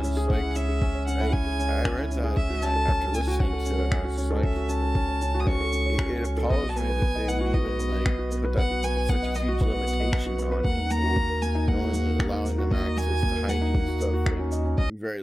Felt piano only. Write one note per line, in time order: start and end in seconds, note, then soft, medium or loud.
0.00 0.04 C#4 loud
0.00 0.16 C#4 medium
0.00 0.43 E4 loud
0.00 0.17 G#4 medium
0.00 0.95 C#5 medium
0.17 0.29 G#4 loud
0.30 0.42 C#4 medium
0.43 0.55 E4 medium
0.56 0.68 C#4 medium
0.69 0.81 G#4 medium
0.82 0.94 C#4 loud
0.95 1.07 C#5 medium
1.08 1.20 C#4 medium
1.20 1.33 E4 loud
1.33 1.46 C#4 medium
1.46 1.59 G#4 medium
1.59 1.72 C#4 medium
1.72 1.80 C#5 medium
1.85 1.97 C#4 medium
1.98 2.10 E4 medium
2.11 2.23 C#4 medium
2.24 2.36 G#4 loud
2.37 2.49 C#4 medium
2.50 2.62 F#4 medium
2.63 2.75 C#4 medium
2.76 2.88 A4 medium
2.89 3.01 C#4 loud
3.02 3.14 C#5 medium
3.14 3.27 C#4 medium
3.27 3.40 F#4 loud
3.40 3.52 C#4 medium
3.53 3.65 A4 medium
3.66 3.78 C#4 medium
3.79 3.86 C#5 medium
3.92 4.04 C#4 medium
4.05 4.17 F#4 medium
4.18 4.30 C#4 medium
4.30 4.43 A4 loud
4.44 4.56 C#4 medium
4.56 4.69 F#4 medium
4.69 4.82 C#4 medium
4.82 4.95 A4 medium
4.96 5.08 C#4 medium
5.09 5.21 C#5 medium
5.22 5.34 C#4 medium
5.34 5.47 F#4 loud
5.47 5.59 C#4 medium
5.60 5.72 A4 medium
5.73 5.85 C#4 medium
5.86 5.93 C#5 medium
5.99 6.11 C#4 medium
6.12 6.24 F#4 medium
6.25 6.37 C#4 medium
6.37 6.50 A4 loud
6.50 6.63 B3 medium
6.63 6.76 F#4 medium
6.76 6.88 B3 medium
6.89 7.02 B4 medium
7.02 7.15 B3 loud
7.15 7.28 D#5 medium
7.28 7.40 B3 medium
7.41 7.53 F#4 loud
7.54 7.66 B3 medium
7.67 7.79 B4 medium
7.79 7.92 B3 medium
7.92 8.00 D#5 medium
8.06 8.18 B3 medium
8.19 8.31 F#4 medium
8.32 8.44 B3 medium
8.44 8.57 B4 loud
8.58 8.70 B3 medium
8.71 8.83 F#4 medium
8.84 8.96 B3 medium
8.96 9.09 B4 medium
9.09 9.22 B3 loud
9.23 9.35 D#5 medium
9.36 9.48 B3 medium
9.48 9.60 F#4 loud
9.61 9.74 B3 medium
9.74 9.86 B4 medium
9.87 9.99 B3 medium
10.00 10.07 D#5 medium
10.13 10.25 B3 medium
10.26 10.38 F#4 medium
10.39 10.51 B3 medium
10.52 10.64 B4 loud
10.64 10.77 A#3 medium
10.77 10.90 D#4 medium
10.90 11.03 A#3 medium
11.03 11.16 F#4 medium
11.16 11.29 A#3 medium
11.30 11.42 A#4 medium
11.42 11.54 A#3 medium
11.55 11.67 D#4 loud
11.68 11.80 A#3 medium
11.81 11.93 F#4 medium
11.94 12.06 A#3 medium
12.06 12.14 A#4 medium
12.20 12.32 A#3 medium
12.33 12.45 D#4 medium
12.45 12.58 A#3 medium
12.58 12.71 F#4 medium
12.71 12.83 A#3 medium
12.84 12.96 D#4 medium
12.97 13.09 A#3 medium
13.10 13.22 F#4 medium
13.23 13.35 A#3 loud
13.36 13.48 A#4 medium
13.49 13.61 A#3 medium
13.62 13.74 D#4 loud
13.75 13.87 A#3 medium
13.88 14.00 F#4 medium
14.01 14.13 A#4 medium
14.13 14.26 F#4 medium
14.27 14.39 D#4 medium
14.39 14.52 C#4 medium
14.52 14.64 D#5 medium
14.65 14.76 C#4 medium
14.78 14.90 C#4 medium